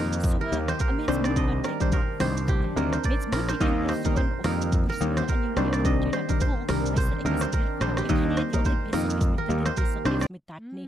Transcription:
Already playing: picked electric bass F2, synth keys D#3 G3 A#3 D#4, ambient pad D#3 A#3 G4, kora G4 A#4 C5 D#5
0.13 shaker
0.24 kick, low conga, shaker
0.40 kora A#4, high conga
0.52 picked electric bass D#2, synth keys D#3 G3 A#3 D#4, high conga, shaker
0.68 kora C5, cross-stick, high conga, shaker
0.79 kora A#4, kick, shaker
1.08 picked electric bass C2, synth keys D#3 G3 C4 D4, ambient pad C4 D4, kora C5, cross-stick, shaker
1.24 kora D5, cross-stick, shaker
1.36 synth keys D#3 G3 C4 D4, kora D#5, kick, shaker
1.64 kora A#4, cross-stick, shaker
1.80 synth keys D#3 G3 C4 D4, kora C5, kick, high conga, shaker
1.92 kora A#4, kick, low conga, shaker
2.20 picked electric bass C2, synth keys D#3 G3 C4 D4, kora C5, cross-stick, open hi-hat, high conga, low conga, shaker
2.37 shaker
2.48 kora G4, kick, low conga, shaker
2.65 high conga
2.76 picked electric bass D2, synth keys D#3 G3 C4 D4, kora A#4, high conga, shaker
2.93 kora C5, cross-stick, high conga, shaker
3.04 kora D5, kick, shaker
3.32 picked electric bass A#1, kora A#4, cross-stick, open hi-hat, shaker
3.49 kora C5, cross-stick, shaker
3.60 picked electric bass D#2, synth keys D#3 G3 A#3 D#4, ambient pad A#3 G4, kora D#5, kick, shaker
3.88 kora C5, cross-stick, shaker
4.04 synth keys D#3 G3 A#3 D#4, kora A#4, kick, high conga, shaker
4.16 kora C5, kick, low conga, shaker
4.44 picked electric bass F2, synth keys D#3 G3 A#3 D#4, kora A#4, cross-stick, open hi-hat, high conga, low conga, shaker
4.62 shaker
4.72 kick, low conga, shaker
4.89 kora A#4, high conga
5.00 picked electric bass D#2, synth keys D#3 G3 A#3 D#4, high conga, shaker
5.17 kora C5, cross-stick, high conga, shaker
5.28 kora A#4, kick, shaker
5.56 picked electric bass C2, synth keys D#3 G3 C4 D4, ambient pad C4 D4, kora C5, cross-stick, shaker
5.73 kora D5, cross-stick, shaker
5.84 synth keys D#3 G3 C4 D4, kora D#5, kick, shaker
6.13 kora C5, cross-stick, shaker
6.29 synth keys D#3 G3 C4 D4, kora A#4, kick, high conga, shaker
6.41 kora C5, kick, low conga, shaker
6.69 picked electric bass C2, synth keys D#3 G3 C4 D4, kora A#4, cross-stick, open hi-hat, high conga, low conga, shaker
6.86 shaker
6.97 kora C5, kick, low conga, shaker
7.13 high conga
7.25 picked electric bass D2, synth keys D#3 G3 C4 D4, kora A#4, high conga, shaker
7.41 kora C5, cross-stick, high conga, shaker
7.52 kora A#4, kick, shaker
7.81 picked electric bass A#1, kora C5, cross-stick, shaker
7.97 kora G4, cross-stick, shaker
8.09 picked electric bass D#2, synth keys D#3 G3 A#3 D#4, ambient pad A#3 G4, kora D#5, kick, shaker
8.37 kora C5, cross-stick, shaker
8.53 synth keys D#3 G3 A#3 D#4, kora A#4, kick, high conga, shaker
8.65 kora C5, kick, low conga, shaker
8.93 picked electric bass F2, synth keys D#3 G3 A#3 D#4, kora A#4, cross-stick, open hi-hat, high conga, low conga, shaker
9.10 shaker
9.21 kick, low conga, shaker
9.38 kora A#4, high conga
9.49 picked electric bass D#2, synth keys D#3 G3 A#3 D#4, high conga, shaker
9.66 kora C5, cross-stick, high conga, shaker
9.77 kora A#4, kick, shaker
10.05 picked electric bass C2, synth keys D#3 G3 C4 D4, kora C5, cross-stick, shaker
10.21 kora D5, cross-stick, shaker

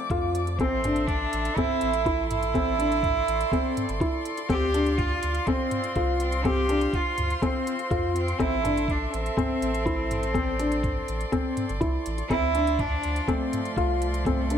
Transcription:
Already playing: string quartet F3 D5 D6, cello A3
0.10 sub bass F2, felt piano F4, kick, closed hi-hat, mid tom
0.35 closed hi-hat
0.47 closed hi-hat
0.58 sub bass A1, cello C4, felt piano C4, string quartet A4 E5 C6, kick, closed hi-hat
0.84 felt piano D4, closed hi-hat, mid tom
0.96 closed hi-hat
1.07 cello D4, kick, closed hi-hat
1.33 sub bass A1, closed hi-hat
1.45 closed hi-hat
1.56 felt piano C4, cello E4, kick, closed hi-hat, mid tom
1.81 sub bass A1, closed hi-hat
1.93 closed hi-hat
2.05 felt piano E4, kick, closed hi-hat
2.30 cello E4, closed hi-hat, mid tom
2.43 closed hi-hat
2.54 felt piano C4, string quartet D5, kick, closed hi-hat
2.79 felt piano D4, closed hi-hat
2.92 closed hi-hat
3.03 kick, closed hi-hat, mid tom
3.28 sub bass A1, closed hi-hat
3.41 closed hi-hat
3.52 felt piano C4, kick, closed hi-hat
3.77 closed hi-hat, mid tom
3.89 sub bass G1, closed hi-hat
4.00 felt piano E4, kick, closed hi-hat
4.25 closed hi-hat
4.37 closed hi-hat
4.49 sub bass D2, felt piano C4, string quartet F4, cello G4, kick, closed hi-hat
4.74 felt piano D4, closed hi-hat
4.86 closed hi-hat
4.98 cello F4, kick, closed hi-hat, mid tom
5.23 sub bass D2, closed hi-hat
5.34 closed hi-hat
5.47 felt piano C4, cello C4, kick, closed hi-hat
5.71 closed hi-hat, mid tom
5.84 closed hi-hat
5.95 sub bass C2, felt piano F4, kick, closed hi-hat
6.20 cello C4, closed hi-hat
6.32 closed hi-hat
6.44 felt piano C4, cello G4, string quartet C5, kick, closed hi-hat, mid tom
6.69 felt piano D4, closed hi-hat
6.81 closed hi-hat
6.93 cello F4, kick, closed hi-hat
7.18 sub bass D2, closed hi-hat, mid tom
7.30 closed hi-hat
7.42 felt piano C4, cello C4, kick, closed hi-hat
7.67 closed hi-hat
7.79 closed hi-hat
7.91 sub bass F2, felt piano F4, kick, closed hi-hat, mid tom
8.16 cello C4, closed hi-hat
8.28 closed hi-hat
8.38 sub bass A1, felt piano C4, cello E4, string quartet A4 E5, kick, closed hi-hat
8.64 felt piano D4, closed hi-hat, mid tom
8.77 closed hi-hat
8.88 cello D4, kick, closed hi-hat
9.13 sub bass A1, cello C4, closed hi-hat
9.26 closed hi-hat
9.37 felt piano C4, kick, closed hi-hat, mid tom
9.62 sub bass A1, closed hi-hat
9.74 closed hi-hat
9.86 felt piano E4, kick, closed hi-hat
10.11 closed hi-hat, mid tom
10.23 closed hi-hat
10.34 felt piano C4, string quartet D5, kick, closed hi-hat
10.59 felt piano D4, closed hi-hat
10.72 closed hi-hat
10.83 kick, closed hi-hat, mid tom
11.08 sub bass A1, closed hi-hat
11.21 closed hi-hat
11.32 felt piano C4, kick, closed hi-hat
11.57 closed hi-hat, mid tom
11.69 sub bass G1, closed hi-hat
11.80 sub bass C2, felt piano E4, kick, closed hi-hat
12.06 sub bass A1, closed hi-hat
12.18 closed hi-hat
12.30 sub bass D2, string quartet F3 C6, felt piano C4, cello E4, kick, closed hi-hat
12.55 felt piano D4, closed hi-hat
12.67 closed hi-hat
12.79 cello D4, kick, closed hi-hat, mid tom
13.03 sub bass D2, closed hi-hat
13.16 closed hi-hat
13.28 cello A3, felt piano C4, kick, closed hi-hat
13.53 closed hi-hat, mid tom
13.65 closed hi-hat
13.76 sub bass C2, felt piano F4, kick, closed hi-hat
14.02 cello A3, closed hi-hat
14.14 closed hi-hat
14.25 felt piano C4, kick, closed hi-hat, mid tom
14.50 felt piano D4, closed hi-hat

